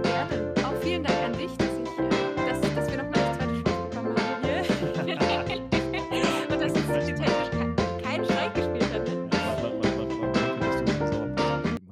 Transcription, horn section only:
0, 0, Header, 1, 2, 480
1, 0, Start_track
1, 0, Key_signature, -1, "major"
1, 0, Tempo, 515021
1, 1492, Time_signature, 4, 2, 24, 8
1, 10971, End_track
2, 0, Start_track
2, 0, Title_t, "Horn section"
2, 0, Program_c, 0, 61
2, 1973, Note_on_c, 0, 55, 82
2, 1974, Note_on_c, 0, 64, 85
2, 1975, Note_on_c, 0, 60, 88
2, 1975, Note_on_c, 0, 72, 96
2, 2075, Note_off_c, 0, 55, 0
2, 2075, Note_off_c, 0, 64, 0
2, 2076, Note_off_c, 0, 60, 0
2, 2076, Note_off_c, 0, 72, 0
2, 2203, Note_on_c, 0, 64, 101
2, 2206, Note_on_c, 0, 60, 93
2, 2206, Note_on_c, 0, 72, 101
2, 2207, Note_on_c, 0, 55, 89
2, 2359, Note_off_c, 0, 64, 0
2, 2361, Note_off_c, 0, 60, 0
2, 2361, Note_off_c, 0, 72, 0
2, 2362, Note_off_c, 0, 55, 0
2, 9653, Note_on_c, 0, 60, 86
2, 9653, Note_on_c, 0, 72, 93
2, 9655, Note_on_c, 0, 55, 77
2, 9656, Note_on_c, 0, 64, 83
2, 9753, Note_off_c, 0, 60, 0
2, 9753, Note_off_c, 0, 72, 0
2, 9755, Note_off_c, 0, 55, 0
2, 9755, Note_off_c, 0, 64, 0
2, 9894, Note_on_c, 0, 55, 92
2, 9894, Note_on_c, 0, 64, 102
2, 9902, Note_on_c, 0, 60, 93
2, 9902, Note_on_c, 0, 72, 102
2, 10046, Note_off_c, 0, 55, 0
2, 10046, Note_off_c, 0, 64, 0
2, 10051, Note_off_c, 0, 60, 0
2, 10051, Note_off_c, 0, 72, 0
2, 10971, End_track
0, 0, End_of_file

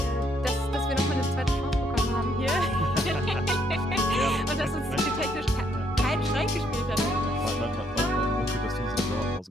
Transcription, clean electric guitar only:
0, 0, Header, 1, 2, 480
1, 0, Start_track
1, 0, Key_signature, 3, "minor"
1, 0, Tempo, 1000000
1, 947, Time_signature, 4, 2, 24, 8
1, 4510, End_track
2, 0, Start_track
2, 0, Title_t, "Clean electric guitar"
2, 0, Program_c, 0, 27
2, 0, Note_on_c, 0, 73, 93
2, 234, Note_on_c, 0, 69, 76
2, 244, Note_off_c, 0, 73, 0
2, 342, Note_off_c, 0, 69, 0
2, 351, Note_on_c, 0, 68, 95
2, 704, Note_off_c, 0, 68, 0
2, 706, Note_on_c, 0, 65, 75
2, 948, Note_off_c, 0, 65, 0
2, 950, Note_on_c, 0, 66, 92
2, 1192, Note_on_c, 0, 73, 98
2, 1195, Note_off_c, 0, 66, 0
2, 1673, Note_off_c, 0, 73, 0
2, 1675, Note_on_c, 0, 71, 88
2, 1894, Note_off_c, 0, 71, 0
2, 1909, Note_on_c, 0, 73, 87
2, 2390, Note_off_c, 0, 73, 0
2, 2392, Note_on_c, 0, 69, 82
2, 2874, Note_off_c, 0, 69, 0
2, 2876, Note_on_c, 0, 68, 89
2, 3222, Note_off_c, 0, 68, 0
2, 3222, Note_on_c, 0, 66, 89
2, 3358, Note_off_c, 0, 66, 0
2, 3360, Note_on_c, 0, 66, 79
2, 3826, Note_off_c, 0, 66, 0
2, 3832, Note_on_c, 0, 66, 66
2, 4510, Note_off_c, 0, 66, 0
2, 4510, End_track
0, 0, End_of_file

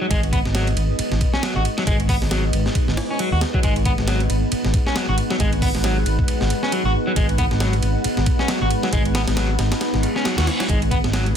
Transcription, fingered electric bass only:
0, 0, Header, 1, 3, 480
1, 0, Start_track
1, 0, Key_signature, 5, "minor"
1, 0, Tempo, 441176
1, 119, Time_signature, 4, 2, 24, 8
1, 12362, End_track
2, 0, Start_track
2, 0, Title_t, "Fingered electric bass"
2, 0, Program_c, 0, 33
2, 117, Note_on_c, 0, 32, 99
2, 447, Note_off_c, 0, 32, 0
2, 497, Note_on_c, 0, 32, 84
2, 803, Note_off_c, 0, 32, 0
2, 833, Note_on_c, 0, 32, 93
2, 944, Note_off_c, 0, 32, 0
2, 1214, Note_on_c, 0, 32, 85
2, 1295, Note_off_c, 0, 32, 0
2, 1693, Note_on_c, 0, 32, 100
2, 1774, Note_off_c, 0, 32, 0
2, 2035, Note_on_c, 0, 32, 98
2, 2366, Note_off_c, 0, 32, 0
2, 2410, Note_on_c, 0, 32, 90
2, 2719, Note_off_c, 0, 32, 0
2, 2755, Note_on_c, 0, 32, 90
2, 2865, Note_off_c, 0, 32, 0
2, 3135, Note_on_c, 0, 32, 83
2, 3215, Note_off_c, 0, 32, 0
2, 3614, Note_on_c, 0, 39, 98
2, 3695, Note_off_c, 0, 39, 0
2, 3954, Note_on_c, 0, 32, 100
2, 4286, Note_off_c, 0, 32, 0
2, 4336, Note_on_c, 0, 32, 84
2, 4642, Note_off_c, 0, 32, 0
2, 4677, Note_on_c, 0, 32, 96
2, 4786, Note_off_c, 0, 32, 0
2, 5058, Note_on_c, 0, 32, 86
2, 5137, Note_off_c, 0, 32, 0
2, 5535, Note_on_c, 0, 32, 100
2, 5615, Note_off_c, 0, 32, 0
2, 5875, Note_on_c, 0, 32, 106
2, 6207, Note_off_c, 0, 32, 0
2, 6256, Note_on_c, 0, 32, 91
2, 6562, Note_off_c, 0, 32, 0
2, 6597, Note_on_c, 0, 32, 93
2, 6706, Note_off_c, 0, 32, 0
2, 6976, Note_on_c, 0, 32, 89
2, 7056, Note_off_c, 0, 32, 0
2, 7451, Note_on_c, 0, 32, 100
2, 7533, Note_off_c, 0, 32, 0
2, 7795, Note_on_c, 0, 32, 100
2, 8126, Note_off_c, 0, 32, 0
2, 8173, Note_on_c, 0, 32, 90
2, 8481, Note_off_c, 0, 32, 0
2, 8518, Note_on_c, 0, 32, 87
2, 8626, Note_off_c, 0, 32, 0
2, 8896, Note_on_c, 0, 32, 88
2, 8975, Note_off_c, 0, 32, 0
2, 9375, Note_on_c, 0, 32, 99
2, 9455, Note_off_c, 0, 32, 0
2, 9714, Note_on_c, 0, 32, 99
2, 10046, Note_off_c, 0, 32, 0
2, 10096, Note_on_c, 0, 32, 90
2, 10402, Note_off_c, 0, 32, 0
2, 10436, Note_on_c, 0, 32, 92
2, 10545, Note_off_c, 0, 32, 0
2, 10816, Note_on_c, 0, 32, 86
2, 10896, Note_off_c, 0, 32, 0
2, 11293, Note_on_c, 0, 39, 93
2, 11374, Note_off_c, 0, 39, 0
2, 11636, Note_on_c, 0, 32, 97
2, 11967, Note_off_c, 0, 32, 0
2, 12014, Note_on_c, 0, 32, 89
2, 12321, Note_off_c, 0, 32, 0
2, 12362, End_track
3, 0, Start_track
3, 0, Title_t, "Muted fingered electric bass strokes"
3, 1077, Note_on_c, 9, 29, 40
3, 1186, Note_off_c, 9, 29, 0
3, 4919, Note_on_c, 9, 29, 42
3, 5028, Note_off_c, 9, 29, 0
3, 8758, Note_on_c, 9, 29, 42
3, 8867, Note_off_c, 9, 29, 0
3, 12362, End_track
0, 0, End_of_file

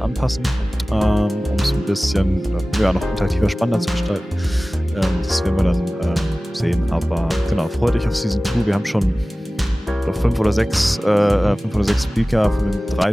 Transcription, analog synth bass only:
0, 0, Header, 1, 2, 480
1, 0, Start_track
1, 0, Key_signature, -4, "major"
1, 0, Tempo, 571429
1, 853, Time_signature, 4, 2, 24, 8
1, 10953, End_track
2, 0, Start_track
2, 0, Title_t, "Analog synth bass"
2, 0, Program_c, 0, 38
2, 134, Note_on_c, 0, 34, 88
2, 302, Note_off_c, 0, 34, 0
2, 501, Note_on_c, 0, 32, 101
2, 580, Note_off_c, 0, 32, 0
2, 614, Note_on_c, 0, 35, 93
2, 703, Note_off_c, 0, 35, 0
2, 743, Note_on_c, 0, 36, 84
2, 821, Note_off_c, 0, 36, 0
2, 854, Note_on_c, 0, 37, 109
2, 943, Note_off_c, 0, 37, 0
2, 1223, Note_on_c, 0, 37, 93
2, 1335, Note_on_c, 0, 49, 95
2, 1348, Note_off_c, 0, 37, 0
2, 1503, Note_off_c, 0, 49, 0
2, 1704, Note_on_c, 0, 37, 89
2, 1782, Note_off_c, 0, 37, 0
2, 1813, Note_on_c, 0, 41, 103
2, 1982, Note_off_c, 0, 41, 0
2, 2058, Note_on_c, 0, 34, 102
2, 2225, Note_off_c, 0, 34, 0
2, 2425, Note_on_c, 0, 36, 93
2, 2503, Note_off_c, 0, 36, 0
2, 2538, Note_on_c, 0, 29, 90
2, 2626, Note_off_c, 0, 29, 0
2, 2665, Note_on_c, 0, 28, 99
2, 2743, Note_off_c, 0, 28, 0
2, 2773, Note_on_c, 0, 41, 109
2, 2942, Note_off_c, 0, 41, 0
2, 3144, Note_on_c, 0, 53, 95
2, 3222, Note_off_c, 0, 53, 0
2, 3256, Note_on_c, 0, 53, 89
2, 3424, Note_off_c, 0, 53, 0
2, 3623, Note_on_c, 0, 41, 81
2, 3734, Note_on_c, 0, 36, 106
2, 3746, Note_off_c, 0, 41, 0
2, 3902, Note_off_c, 0, 36, 0
2, 3975, Note_on_c, 0, 39, 102
2, 4143, Note_off_c, 0, 39, 0
2, 4344, Note_on_c, 0, 36, 93
2, 4422, Note_off_c, 0, 36, 0
2, 4456, Note_on_c, 0, 39, 105
2, 4544, Note_off_c, 0, 39, 0
2, 4584, Note_on_c, 0, 38, 95
2, 4662, Note_off_c, 0, 38, 0
2, 4695, Note_on_c, 0, 39, 124
2, 4784, Note_off_c, 0, 39, 0
2, 5063, Note_on_c, 0, 39, 86
2, 5142, Note_off_c, 0, 39, 0
2, 5177, Note_on_c, 0, 51, 97
2, 5344, Note_off_c, 0, 51, 0
2, 5544, Note_on_c, 0, 46, 82
2, 5622, Note_off_c, 0, 46, 0
2, 5785, Note_on_c, 0, 37, 85
2, 5863, Note_off_c, 0, 37, 0
2, 5897, Note_on_c, 0, 39, 113
2, 5985, Note_off_c, 0, 39, 0
2, 6024, Note_on_c, 0, 34, 76
2, 6102, Note_off_c, 0, 34, 0
2, 6134, Note_on_c, 0, 36, 105
2, 6223, Note_off_c, 0, 36, 0
2, 6262, Note_on_c, 0, 37, 103
2, 6341, Note_off_c, 0, 37, 0
2, 6501, Note_on_c, 0, 37, 96
2, 6580, Note_off_c, 0, 37, 0
2, 6614, Note_on_c, 0, 32, 102
2, 6872, Note_off_c, 0, 32, 0
2, 6981, Note_on_c, 0, 36, 93
2, 7060, Note_off_c, 0, 36, 0
2, 7095, Note_on_c, 0, 34, 89
2, 7263, Note_off_c, 0, 34, 0
2, 7573, Note_on_c, 0, 32, 97
2, 7742, Note_off_c, 0, 32, 0
2, 8054, Note_on_c, 0, 31, 99
2, 8222, Note_off_c, 0, 31, 0
2, 8294, Note_on_c, 0, 36, 92
2, 8462, Note_off_c, 0, 36, 0
2, 8534, Note_on_c, 0, 36, 117
2, 8702, Note_off_c, 0, 36, 0
2, 8774, Note_on_c, 0, 36, 99
2, 8943, Note_off_c, 0, 36, 0
2, 9016, Note_on_c, 0, 43, 96
2, 9184, Note_off_c, 0, 43, 0
2, 9493, Note_on_c, 0, 48, 47
2, 9544, Note_off_c, 0, 48, 0
2, 9622, Note_on_c, 0, 48, 93
2, 9701, Note_off_c, 0, 48, 0
2, 9862, Note_on_c, 0, 36, 88
2, 9941, Note_off_c, 0, 36, 0
2, 9973, Note_on_c, 0, 36, 97
2, 10142, Note_off_c, 0, 36, 0
2, 10216, Note_on_c, 0, 28, 85
2, 10384, Note_off_c, 0, 28, 0
2, 10452, Note_on_c, 0, 29, 114
2, 10710, Note_off_c, 0, 29, 0
2, 10824, Note_on_c, 0, 36, 72
2, 10902, Note_off_c, 0, 36, 0
2, 10953, End_track
0, 0, End_of_file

